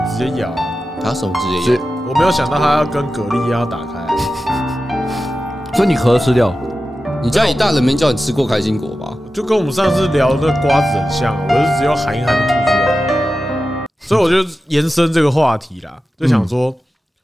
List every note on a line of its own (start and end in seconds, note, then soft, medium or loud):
0.00 0.20 A1 medium
0.00 0.58 F#5 loud
0.20 0.93 C4 soft
0.20 0.93 D4 soft
0.20 0.94 A4 soft
0.57 1.36 A5 loud
0.97 1.72 C4 soft
0.97 1.72 D4 soft
0.97 1.73 A4 medium
1.35 2.16 C6 loud
1.77 2.13 C4 soft
1.77 2.14 D4 soft
1.77 2.14 A4 soft
2.15 2.56 A#1 medium
2.15 3.33 A#5 loud
2.57 3.29 A#3 medium
2.57 3.30 D4 medium
2.57 3.30 G4 medium
3.31 4.06 A#3 soft
3.31 4.06 D4 soft
3.31 4.06 G4 soft
3.31 3.70 D6 medium
4.09 4.46 A#3 soft
4.09 4.46 D4 soft
4.09 4.46 G4 soft
4.09 4.49 A#5 medium
4.46 4.89 C2 medium
4.46 4.88 A5 loud
4.89 5.71 A3 soft
4.89 5.71 D#4 soft
4.89 5.71 A4 soft
4.89 5.74 G5 medium
5.73 6.14 A3 soft
5.73 6.14 D#4 soft
5.73 6.15 A4 soft
5.73 6.17 F5 medium
6.15 6.60 C#2 medium
6.15 7.06 E5 medium
6.61 7.03 A#3 soft
6.61 7.03 E4 soft
6.61 7.03 G4 soft
7.05 7.53 D2 medium
7.05 9.39 D5 medium
7.56 8.44 A3 soft
7.56 8.45 F#4 soft
7.56 8.45 A4 soft
8.49 9.37 A3 soft
8.49 9.37 F#4 soft
8.49 9.37 A4 soft
9.41 9.82 A3 soft
9.41 9.82 F#4 soft
9.41 9.82 A4 soft
9.84 12.25 G1 medium
9.84 10.48 D5 loud
10.29 10.94 D2 medium
10.48 10.69 F5 medium
10.70 11.34 D4 medium
10.70 11.49 G5 loud
11.10 11.73 A#4 medium
11.49 12.14 G4 medium
11.49 12.29 F5 loud
11.90 12.30 D4 soft
12.27 13.86 C2 medium
12.27 12.48 D#5 loud
12.49 12.69 F5 medium
12.67 13.33 G2 medium
12.67 12.88 D#5 loud
12.86 13.08 C5 medium
13.09 13.73 D#4 medium
13.09 13.86 D5 loud
13.49 13.86 C4 medium